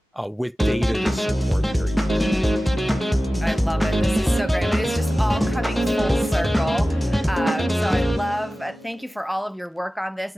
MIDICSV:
0, 0, Header, 1, 6, 480
1, 0, Start_track
1, 0, Key_signature, -5, "minor"
1, 0, Tempo, 458015
1, 631, Time_signature, 4, 2, 24, 8
1, 10746, End_track
2, 0, Start_track
2, 0, Title_t, "Tine electric piano"
2, 0, Program_c, 0, 4
2, 629, Note_on_c, 0, 66, 81
2, 630, Note_on_c, 0, 56, 83
2, 630, Note_on_c, 0, 63, 77
2, 630, Note_on_c, 0, 72, 93
2, 778, Note_off_c, 0, 63, 0
2, 778, Note_off_c, 0, 66, 0
2, 778, Note_off_c, 0, 72, 0
2, 779, Note_off_c, 0, 56, 0
2, 2197, Note_on_c, 0, 56, 76
2, 2198, Note_on_c, 0, 72, 84
2, 2199, Note_on_c, 0, 66, 73
2, 2200, Note_on_c, 0, 63, 72
2, 2426, Note_off_c, 0, 56, 0
2, 2426, Note_off_c, 0, 72, 0
2, 2427, Note_off_c, 0, 63, 0
2, 2427, Note_off_c, 0, 66, 0
2, 2556, Note_on_c, 0, 63, 79
2, 2556, Note_on_c, 0, 66, 77
2, 2556, Note_on_c, 0, 72, 94
2, 2557, Note_on_c, 0, 56, 89
2, 2701, Note_off_c, 0, 66, 0
2, 2702, Note_off_c, 0, 56, 0
2, 2702, Note_off_c, 0, 63, 0
2, 2702, Note_off_c, 0, 72, 0
2, 4118, Note_on_c, 0, 56, 79
2, 4118, Note_on_c, 0, 72, 86
2, 4119, Note_on_c, 0, 63, 72
2, 4119, Note_on_c, 0, 66, 72
2, 4346, Note_off_c, 0, 56, 0
2, 4346, Note_off_c, 0, 72, 0
2, 4347, Note_off_c, 0, 63, 0
2, 4347, Note_off_c, 0, 66, 0
2, 4472, Note_on_c, 0, 58, 87
2, 4472, Note_on_c, 0, 68, 79
2, 4472, Note_on_c, 0, 72, 95
2, 4473, Note_on_c, 0, 61, 80
2, 4619, Note_off_c, 0, 68, 0
2, 4619, Note_off_c, 0, 72, 0
2, 4620, Note_off_c, 0, 58, 0
2, 4620, Note_off_c, 0, 61, 0
2, 6038, Note_on_c, 0, 58, 80
2, 6038, Note_on_c, 0, 72, 90
2, 6039, Note_on_c, 0, 61, 73
2, 6039, Note_on_c, 0, 68, 71
2, 6266, Note_off_c, 0, 58, 0
2, 6266, Note_off_c, 0, 72, 0
2, 6267, Note_off_c, 0, 61, 0
2, 6267, Note_off_c, 0, 68, 0
2, 6389, Note_on_c, 0, 61, 81
2, 6391, Note_on_c, 0, 58, 92
2, 6391, Note_on_c, 0, 68, 80
2, 6391, Note_on_c, 0, 72, 99
2, 6538, Note_off_c, 0, 61, 0
2, 6539, Note_off_c, 0, 58, 0
2, 6539, Note_off_c, 0, 68, 0
2, 6539, Note_off_c, 0, 72, 0
2, 7717, Note_on_c, 0, 58, 89
2, 7717, Note_on_c, 0, 68, 80
2, 7717, Note_on_c, 0, 72, 98
2, 7718, Note_on_c, 0, 61, 82
2, 7855, Note_off_c, 0, 68, 0
2, 7856, Note_off_c, 0, 58, 0
2, 7856, Note_off_c, 0, 61, 0
2, 7856, Note_off_c, 0, 72, 0
2, 8313, Note_on_c, 0, 58, 90
2, 8314, Note_on_c, 0, 61, 81
2, 8314, Note_on_c, 0, 68, 80
2, 8314, Note_on_c, 0, 72, 96
2, 8493, Note_off_c, 0, 58, 0
2, 8493, Note_off_c, 0, 68, 0
2, 8493, Note_off_c, 0, 72, 0
2, 8494, Note_off_c, 0, 61, 0
2, 10746, End_track
3, 0, Start_track
3, 0, Title_t, "Analog synth pad"
3, 0, Program_c, 1, 89
3, 626, Note_on_c, 1, 56, 73
3, 627, Note_on_c, 1, 54, 70
3, 628, Note_on_c, 1, 60, 82
3, 629, Note_on_c, 1, 63, 85
3, 4431, Note_off_c, 1, 54, 0
3, 4431, Note_off_c, 1, 63, 0
3, 4473, Note_on_c, 1, 61, 88
3, 4474, Note_on_c, 1, 58, 73
3, 8266, Note_off_c, 1, 56, 0
3, 8268, Note_off_c, 1, 60, 0
3, 8274, Note_off_c, 1, 58, 0
3, 8274, Note_off_c, 1, 61, 0
3, 8312, Note_on_c, 1, 58, 67
3, 8313, Note_on_c, 1, 61, 81
3, 8314, Note_on_c, 1, 48, 75
3, 8317, Note_on_c, 1, 56, 67
3, 8535, Note_off_c, 1, 58, 0
3, 8535, Note_off_c, 1, 61, 0
3, 8536, Note_off_c, 1, 48, 0
3, 8538, Note_off_c, 1, 56, 0
3, 10746, End_track
4, 0, Start_track
4, 0, Title_t, "Overdriven electric guitar"
4, 0, Program_c, 2, 29
4, 626, Note_on_c, 2, 56, 83
4, 739, Note_off_c, 2, 56, 0
4, 868, Note_on_c, 2, 60, 102
4, 936, Note_off_c, 2, 60, 0
4, 992, Note_on_c, 2, 54, 76
4, 1103, Note_off_c, 2, 54, 0
4, 1236, Note_on_c, 2, 56, 78
4, 1344, Note_off_c, 2, 56, 0
4, 1717, Note_on_c, 2, 60, 75
4, 1777, Note_off_c, 2, 60, 0
4, 2198, Note_on_c, 2, 56, 79
4, 2257, Note_off_c, 2, 56, 0
4, 2312, Note_on_c, 2, 54, 101
4, 2540, Note_off_c, 2, 54, 0
4, 2550, Note_on_c, 2, 56, 82
4, 2661, Note_off_c, 2, 56, 0
4, 2789, Note_on_c, 2, 60, 105
4, 2856, Note_off_c, 2, 60, 0
4, 2912, Note_on_c, 2, 54, 78
4, 3023, Note_off_c, 2, 54, 0
4, 3153, Note_on_c, 2, 56, 77
4, 3263, Note_off_c, 2, 56, 0
4, 3634, Note_on_c, 2, 60, 76
4, 3695, Note_off_c, 2, 60, 0
4, 4113, Note_on_c, 2, 56, 80
4, 4175, Note_off_c, 2, 56, 0
4, 4223, Note_on_c, 2, 54, 104
4, 4456, Note_off_c, 2, 54, 0
4, 4466, Note_on_c, 2, 58, 83
4, 4579, Note_off_c, 2, 58, 0
4, 4710, Note_on_c, 2, 63, 104
4, 4777, Note_off_c, 2, 63, 0
4, 4836, Note_on_c, 2, 56, 77
4, 4944, Note_off_c, 2, 56, 0
4, 5073, Note_on_c, 2, 58, 82
4, 5183, Note_off_c, 2, 58, 0
4, 5556, Note_on_c, 2, 61, 77
4, 5616, Note_off_c, 2, 61, 0
4, 6035, Note_on_c, 2, 58, 84
4, 6096, Note_off_c, 2, 58, 0
4, 6150, Note_on_c, 2, 56, 105
4, 6379, Note_off_c, 2, 56, 0
4, 6387, Note_on_c, 2, 58, 84
4, 6499, Note_off_c, 2, 58, 0
4, 6627, Note_on_c, 2, 63, 106
4, 6695, Note_off_c, 2, 63, 0
4, 6754, Note_on_c, 2, 56, 81
4, 6864, Note_off_c, 2, 56, 0
4, 6995, Note_on_c, 2, 58, 79
4, 7104, Note_off_c, 2, 58, 0
4, 7474, Note_on_c, 2, 61, 80
4, 7535, Note_off_c, 2, 61, 0
4, 7953, Note_on_c, 2, 58, 81
4, 8015, Note_off_c, 2, 58, 0
4, 8065, Note_on_c, 2, 56, 101
4, 8297, Note_off_c, 2, 56, 0
4, 8306, Note_on_c, 2, 58, 94
4, 8531, Note_off_c, 2, 58, 0
4, 10746, End_track
5, 0, Start_track
5, 0, Title_t, "Detuned saw bass"
5, 0, Program_c, 3, 39
5, 636, Note_on_c, 3, 32, 102
5, 710, Note_off_c, 3, 32, 0
5, 1110, Note_on_c, 3, 36, 104
5, 1187, Note_off_c, 3, 36, 0
5, 1344, Note_on_c, 3, 36, 103
5, 1586, Note_on_c, 3, 32, 92
5, 1602, Note_off_c, 3, 36, 0
5, 1739, Note_off_c, 3, 32, 0
5, 1829, Note_on_c, 3, 32, 93
5, 2357, Note_off_c, 3, 32, 0
5, 2438, Note_on_c, 3, 30, 97
5, 2507, Note_off_c, 3, 30, 0
5, 2550, Note_on_c, 3, 32, 102
5, 2627, Note_off_c, 3, 32, 0
5, 2916, Note_on_c, 3, 36, 44
5, 3007, Note_off_c, 3, 36, 0
5, 3031, Note_on_c, 3, 36, 103
5, 3108, Note_off_c, 3, 36, 0
5, 3269, Note_on_c, 3, 36, 104
5, 3510, Note_on_c, 3, 32, 91
5, 3525, Note_off_c, 3, 36, 0
5, 3661, Note_off_c, 3, 32, 0
5, 3753, Note_on_c, 3, 32, 95
5, 4279, Note_off_c, 3, 32, 0
5, 4361, Note_on_c, 3, 30, 100
5, 4428, Note_off_c, 3, 30, 0
5, 4478, Note_on_c, 3, 34, 103
5, 4551, Note_off_c, 3, 34, 0
5, 4953, Note_on_c, 3, 37, 106
5, 5029, Note_off_c, 3, 37, 0
5, 5195, Note_on_c, 3, 39, 102
5, 5434, Note_on_c, 3, 34, 89
5, 5450, Note_off_c, 3, 39, 0
5, 5583, Note_off_c, 3, 34, 0
5, 5675, Note_on_c, 3, 34, 93
5, 6200, Note_off_c, 3, 34, 0
5, 6279, Note_on_c, 3, 32, 100
5, 6347, Note_off_c, 3, 32, 0
5, 6386, Note_on_c, 3, 34, 104
5, 6465, Note_off_c, 3, 34, 0
5, 6755, Note_on_c, 3, 37, 44
5, 6847, Note_off_c, 3, 37, 0
5, 6871, Note_on_c, 3, 37, 108
5, 6947, Note_off_c, 3, 37, 0
5, 7114, Note_on_c, 3, 39, 102
5, 7350, Note_on_c, 3, 34, 96
5, 7366, Note_off_c, 3, 39, 0
5, 7501, Note_off_c, 3, 34, 0
5, 7957, Note_on_c, 3, 41, 98
5, 8239, Note_off_c, 3, 41, 0
5, 8309, Note_on_c, 3, 34, 102
5, 8533, Note_off_c, 3, 34, 0
5, 10746, End_track
6, 0, Start_track
6, 0, Title_t, "Drums"
6, 629, Note_on_c, 9, 42, 45
6, 632, Note_off_c, 9, 42, 0
6, 632, Note_on_c, 9, 42, 79
6, 635, Note_on_c, 9, 36, 109
6, 737, Note_off_c, 9, 42, 0
6, 740, Note_off_c, 9, 36, 0
6, 756, Note_on_c, 9, 42, 20
6, 861, Note_off_c, 9, 42, 0
6, 867, Note_on_c, 9, 36, 97
6, 868, Note_on_c, 9, 42, 75
6, 873, Note_off_c, 9, 42, 0
6, 873, Note_on_c, 9, 42, 75
6, 972, Note_off_c, 9, 36, 0
6, 978, Note_off_c, 9, 42, 0
6, 996, Note_on_c, 9, 42, 31
6, 1101, Note_off_c, 9, 42, 0
6, 1111, Note_on_c, 9, 39, 104
6, 1111, Note_on_c, 9, 42, 44
6, 1113, Note_off_c, 9, 42, 0
6, 1113, Note_on_c, 9, 42, 97
6, 1114, Note_on_c, 9, 38, 110
6, 1215, Note_off_c, 9, 39, 0
6, 1218, Note_off_c, 9, 42, 0
6, 1219, Note_off_c, 9, 38, 0
6, 1236, Note_on_c, 9, 42, 22
6, 1341, Note_off_c, 9, 42, 0
6, 1352, Note_on_c, 9, 42, 74
6, 1353, Note_on_c, 9, 46, 77
6, 1457, Note_off_c, 9, 42, 0
6, 1458, Note_off_c, 9, 46, 0
6, 1478, Note_on_c, 9, 42, 34
6, 1583, Note_off_c, 9, 42, 0
6, 1586, Note_on_c, 9, 36, 118
6, 1591, Note_on_c, 9, 42, 43
6, 1594, Note_off_c, 9, 42, 0
6, 1594, Note_on_c, 9, 42, 89
6, 1691, Note_off_c, 9, 36, 0
6, 1699, Note_off_c, 9, 42, 0
6, 1715, Note_on_c, 9, 38, 48
6, 1718, Note_on_c, 9, 42, 22
6, 1820, Note_off_c, 9, 38, 0
6, 1823, Note_off_c, 9, 42, 0
6, 1828, Note_on_c, 9, 36, 103
6, 1831, Note_on_c, 9, 42, 74
6, 1832, Note_off_c, 9, 42, 0
6, 1832, Note_on_c, 9, 42, 77
6, 1933, Note_off_c, 9, 36, 0
6, 1937, Note_off_c, 9, 42, 0
6, 1954, Note_on_c, 9, 42, 47
6, 1960, Note_off_c, 9, 42, 0
6, 1960, Note_on_c, 9, 42, 33
6, 2064, Note_on_c, 9, 38, 119
6, 2065, Note_off_c, 9, 42, 0
6, 2068, Note_on_c, 9, 42, 91
6, 2073, Note_off_c, 9, 42, 0
6, 2073, Note_on_c, 9, 39, 106
6, 2073, Note_on_c, 9, 42, 45
6, 2169, Note_off_c, 9, 38, 0
6, 2178, Note_off_c, 9, 39, 0
6, 2178, Note_off_c, 9, 42, 0
6, 2200, Note_on_c, 9, 42, 24
6, 2305, Note_off_c, 9, 42, 0
6, 2306, Note_on_c, 9, 42, 71
6, 2311, Note_on_c, 9, 38, 101
6, 2313, Note_off_c, 9, 42, 0
6, 2313, Note_on_c, 9, 42, 81
6, 2416, Note_off_c, 9, 38, 0
6, 2418, Note_off_c, 9, 42, 0
6, 2430, Note_on_c, 9, 38, 105
6, 2431, Note_on_c, 9, 42, 82
6, 2442, Note_off_c, 9, 42, 0
6, 2442, Note_on_c, 9, 42, 34
6, 2535, Note_off_c, 9, 38, 0
6, 2546, Note_off_c, 9, 42, 0
6, 2551, Note_on_c, 9, 36, 115
6, 2554, Note_on_c, 9, 42, 92
6, 2556, Note_off_c, 9, 42, 0
6, 2556, Note_on_c, 9, 42, 46
6, 2656, Note_off_c, 9, 36, 0
6, 2661, Note_off_c, 9, 42, 0
6, 2673, Note_on_c, 9, 38, 42
6, 2681, Note_on_c, 9, 42, 21
6, 2778, Note_off_c, 9, 38, 0
6, 2785, Note_off_c, 9, 42, 0
6, 2785, Note_on_c, 9, 42, 73
6, 2794, Note_off_c, 9, 42, 0
6, 2794, Note_on_c, 9, 42, 78
6, 2795, Note_on_c, 9, 36, 105
6, 2899, Note_off_c, 9, 42, 0
6, 2900, Note_off_c, 9, 36, 0
6, 2919, Note_on_c, 9, 42, 32
6, 3024, Note_off_c, 9, 42, 0
6, 3025, Note_on_c, 9, 42, 93
6, 3032, Note_on_c, 9, 38, 119
6, 3033, Note_off_c, 9, 42, 0
6, 3033, Note_on_c, 9, 39, 106
6, 3033, Note_on_c, 9, 42, 45
6, 3137, Note_off_c, 9, 38, 0
6, 3138, Note_off_c, 9, 39, 0
6, 3138, Note_off_c, 9, 42, 0
6, 3159, Note_on_c, 9, 42, 23
6, 3264, Note_off_c, 9, 42, 0
6, 3269, Note_on_c, 9, 36, 99
6, 3271, Note_on_c, 9, 42, 78
6, 3274, Note_off_c, 9, 42, 0
6, 3274, Note_on_c, 9, 42, 74
6, 3374, Note_off_c, 9, 36, 0
6, 3379, Note_off_c, 9, 42, 0
6, 3400, Note_on_c, 9, 42, 33
6, 3503, Note_off_c, 9, 42, 0
6, 3503, Note_on_c, 9, 42, 87
6, 3513, Note_off_c, 9, 42, 0
6, 3513, Note_on_c, 9, 42, 45
6, 3617, Note_off_c, 9, 42, 0
6, 3638, Note_on_c, 9, 42, 22
6, 3641, Note_on_c, 9, 38, 51
6, 3743, Note_off_c, 9, 42, 0
6, 3746, Note_off_c, 9, 38, 0
6, 3750, Note_on_c, 9, 42, 66
6, 3752, Note_on_c, 9, 36, 100
6, 3753, Note_off_c, 9, 42, 0
6, 3753, Note_on_c, 9, 42, 81
6, 3857, Note_off_c, 9, 36, 0
6, 3858, Note_off_c, 9, 42, 0
6, 3879, Note_on_c, 9, 42, 32
6, 3984, Note_off_c, 9, 42, 0
6, 3995, Note_on_c, 9, 39, 114
6, 3995, Note_on_c, 9, 42, 47
6, 3998, Note_off_c, 9, 42, 0
6, 3998, Note_on_c, 9, 38, 109
6, 3998, Note_on_c, 9, 42, 91
6, 4099, Note_off_c, 9, 39, 0
6, 4103, Note_off_c, 9, 38, 0
6, 4103, Note_off_c, 9, 42, 0
6, 4118, Note_on_c, 9, 42, 24
6, 4223, Note_off_c, 9, 42, 0
6, 4232, Note_on_c, 9, 36, 81
6, 4232, Note_on_c, 9, 42, 81
6, 4239, Note_off_c, 9, 42, 0
6, 4239, Note_on_c, 9, 42, 65
6, 4337, Note_off_c, 9, 36, 0
6, 4344, Note_off_c, 9, 42, 0
6, 4358, Note_on_c, 9, 42, 34
6, 4360, Note_off_c, 9, 42, 0
6, 4360, Note_on_c, 9, 42, 88
6, 4362, Note_on_c, 9, 38, 111
6, 4464, Note_off_c, 9, 42, 0
6, 4467, Note_off_c, 9, 38, 0
6, 4472, Note_on_c, 9, 42, 44
6, 4476, Note_off_c, 9, 42, 0
6, 4476, Note_on_c, 9, 42, 83
6, 4476, Note_on_c, 9, 63, 101
6, 4477, Note_on_c, 9, 36, 109
6, 4580, Note_off_c, 9, 63, 0
6, 4581, Note_off_c, 9, 42, 0
6, 4582, Note_off_c, 9, 36, 0
6, 4598, Note_on_c, 9, 42, 20
6, 4703, Note_off_c, 9, 42, 0
6, 4705, Note_on_c, 9, 36, 100
6, 4706, Note_on_c, 9, 42, 77
6, 4714, Note_off_c, 9, 42, 0
6, 4714, Note_on_c, 9, 42, 73
6, 4809, Note_off_c, 9, 36, 0
6, 4818, Note_off_c, 9, 42, 0
6, 4838, Note_on_c, 9, 42, 32
6, 4841, Note_on_c, 9, 64, 88
6, 4943, Note_off_c, 9, 42, 0
6, 4946, Note_off_c, 9, 64, 0
6, 4947, Note_on_c, 9, 42, 85
6, 4952, Note_off_c, 9, 42, 0
6, 4952, Note_on_c, 9, 39, 111
6, 4952, Note_on_c, 9, 42, 42
6, 4956, Note_on_c, 9, 38, 123
6, 5057, Note_off_c, 9, 39, 0
6, 5057, Note_off_c, 9, 42, 0
6, 5061, Note_off_c, 9, 38, 0
6, 5078, Note_on_c, 9, 42, 22
6, 5084, Note_on_c, 9, 63, 67
6, 5183, Note_off_c, 9, 42, 0
6, 5189, Note_off_c, 9, 63, 0
6, 5189, Note_on_c, 9, 46, 78
6, 5192, Note_on_c, 9, 42, 75
6, 5293, Note_off_c, 9, 46, 0
6, 5297, Note_off_c, 9, 42, 0
6, 5319, Note_on_c, 9, 42, 35
6, 5424, Note_off_c, 9, 42, 0
6, 5433, Note_on_c, 9, 42, 92
6, 5434, Note_off_c, 9, 42, 0
6, 5434, Note_on_c, 9, 36, 107
6, 5434, Note_on_c, 9, 42, 44
6, 5539, Note_off_c, 9, 36, 0
6, 5539, Note_off_c, 9, 42, 0
6, 5559, Note_on_c, 9, 38, 51
6, 5559, Note_on_c, 9, 42, 22
6, 5561, Note_on_c, 9, 64, 86
6, 5664, Note_off_c, 9, 38, 0
6, 5664, Note_off_c, 9, 42, 0
6, 5666, Note_off_c, 9, 64, 0
6, 5666, Note_on_c, 9, 42, 84
6, 5668, Note_on_c, 9, 38, 110
6, 5671, Note_on_c, 9, 63, 87
6, 5672, Note_off_c, 9, 42, 0
6, 5672, Note_on_c, 9, 42, 77
6, 5773, Note_off_c, 9, 38, 0
6, 5776, Note_off_c, 9, 63, 0
6, 5777, Note_off_c, 9, 42, 0
6, 5799, Note_on_c, 9, 42, 32
6, 5903, Note_off_c, 9, 42, 0
6, 5913, Note_on_c, 9, 39, 116
6, 5913, Note_on_c, 9, 42, 44
6, 5915, Note_on_c, 9, 46, 72
6, 6018, Note_off_c, 9, 39, 0
6, 6018, Note_off_c, 9, 42, 0
6, 6020, Note_off_c, 9, 46, 0
6, 6037, Note_on_c, 9, 42, 23
6, 6142, Note_off_c, 9, 42, 0
6, 6146, Note_on_c, 9, 42, 68
6, 6151, Note_off_c, 9, 42, 0
6, 6151, Note_on_c, 9, 42, 79
6, 6256, Note_off_c, 9, 42, 0
6, 6279, Note_on_c, 9, 42, 34
6, 6282, Note_on_c, 9, 38, 42
6, 6384, Note_off_c, 9, 42, 0
6, 6386, Note_off_c, 9, 38, 0
6, 6387, Note_on_c, 9, 36, 119
6, 6388, Note_on_c, 9, 42, 84
6, 6391, Note_off_c, 9, 42, 0
6, 6391, Note_on_c, 9, 42, 44
6, 6395, Note_on_c, 9, 63, 99
6, 6492, Note_off_c, 9, 36, 0
6, 6496, Note_off_c, 9, 42, 0
6, 6499, Note_off_c, 9, 63, 0
6, 6515, Note_on_c, 9, 42, 20
6, 6519, Note_on_c, 9, 38, 47
6, 6620, Note_off_c, 9, 42, 0
6, 6624, Note_off_c, 9, 38, 0
6, 6627, Note_on_c, 9, 36, 105
6, 6629, Note_on_c, 9, 42, 70
6, 6630, Note_off_c, 9, 42, 0
6, 6630, Note_on_c, 9, 42, 73
6, 6732, Note_off_c, 9, 36, 0
6, 6735, Note_off_c, 9, 42, 0
6, 6751, Note_on_c, 9, 64, 84
6, 6756, Note_on_c, 9, 42, 30
6, 6855, Note_off_c, 9, 64, 0
6, 6860, Note_on_c, 9, 38, 127
6, 6861, Note_off_c, 9, 42, 0
6, 6863, Note_on_c, 9, 42, 91
6, 6870, Note_off_c, 9, 42, 0
6, 6870, Note_on_c, 9, 39, 110
6, 6870, Note_on_c, 9, 42, 44
6, 6965, Note_off_c, 9, 38, 0
6, 6975, Note_off_c, 9, 39, 0
6, 6975, Note_off_c, 9, 42, 0
6, 6995, Note_on_c, 9, 42, 21
6, 6998, Note_on_c, 9, 63, 67
6, 7099, Note_off_c, 9, 42, 0
6, 7102, Note_off_c, 9, 63, 0
6, 7106, Note_on_c, 9, 42, 75
6, 7111, Note_off_c, 9, 42, 0
6, 7111, Note_on_c, 9, 42, 71
6, 7112, Note_on_c, 9, 36, 100
6, 7216, Note_off_c, 9, 36, 0
6, 7216, Note_off_c, 9, 42, 0
6, 7233, Note_on_c, 9, 42, 31
6, 7338, Note_off_c, 9, 42, 0
6, 7345, Note_on_c, 9, 42, 95
6, 7348, Note_off_c, 9, 42, 0
6, 7348, Note_on_c, 9, 42, 42
6, 7453, Note_off_c, 9, 42, 0
6, 7473, Note_on_c, 9, 38, 55
6, 7475, Note_on_c, 9, 42, 21
6, 7479, Note_on_c, 9, 64, 79
6, 7578, Note_off_c, 9, 38, 0
6, 7580, Note_off_c, 9, 42, 0
6, 7584, Note_off_c, 9, 64, 0
6, 7588, Note_on_c, 9, 42, 77
6, 7590, Note_on_c, 9, 36, 83
6, 7595, Note_on_c, 9, 63, 93
6, 7693, Note_off_c, 9, 42, 0
6, 7695, Note_off_c, 9, 36, 0
6, 7700, Note_off_c, 9, 63, 0
6, 7716, Note_on_c, 9, 42, 31
6, 7821, Note_off_c, 9, 42, 0
6, 7829, Note_on_c, 9, 39, 113
6, 7829, Note_on_c, 9, 42, 44
6, 7830, Note_on_c, 9, 38, 102
6, 7831, Note_off_c, 9, 42, 0
6, 7831, Note_on_c, 9, 42, 90
6, 7934, Note_off_c, 9, 39, 0
6, 7935, Note_off_c, 9, 38, 0
6, 7936, Note_off_c, 9, 42, 0
6, 7957, Note_on_c, 9, 42, 23
6, 8058, Note_on_c, 9, 46, 79
6, 8062, Note_off_c, 9, 42, 0
6, 8068, Note_on_c, 9, 42, 77
6, 8163, Note_off_c, 9, 46, 0
6, 8173, Note_off_c, 9, 42, 0
6, 8197, Note_on_c, 9, 42, 32
6, 8302, Note_off_c, 9, 42, 0
6, 8309, Note_on_c, 9, 38, 104
6, 8309, Note_on_c, 9, 43, 104
6, 8414, Note_off_c, 9, 38, 0
6, 8414, Note_off_c, 9, 43, 0
6, 10746, End_track
0, 0, End_of_file